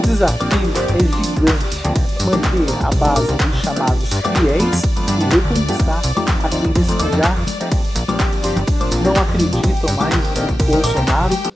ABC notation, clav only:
X:1
M:4/4
L:1/16
Q:"Swing 16ths" 1/4=125
K:Cdor
V:1 name="Clav"
[F,B,DG] z2 [F,B,CDG]3 [F,B,CDc] z2 [F,B,CDc]2 [F,B,CDG] z3 [F,B,CDG] | [B,D] z2 [E,B,CDG]3 [E,B,CDB] z2 [E,B,CDB]2 [E,B,CDG] z3 [F,A,=B,DG] | [F,A,=B,DG] z2 [F,A,B,DG]3 [F,A,B,D=B] z2 [F,A,B,DB]2 [F,A,B,DG] z3 [F,A,B,DG] | [F,A,G] z2 [F,A,CEG]3 [F,A,CEc] z2 [F,A,CEc]2 [F,A,CEG] z3 [F,A,CEG] |
z3 [F,B,CDG]3 [F,B,CDc] z2 [F,B,CDc]2 [F,B,CDG] z3 [F,B,CDG] | [E,D] z2 [E,B,CDG]3 [E,B,CDB] z2 [E,B,CDB]2 [E,B,CDG] z3 [F,A,=B,DG] |]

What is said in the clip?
desafio é gigante manter a base dos chamados fiéis e reconquistar aqueles que já não acreditam mais no Bolsonaro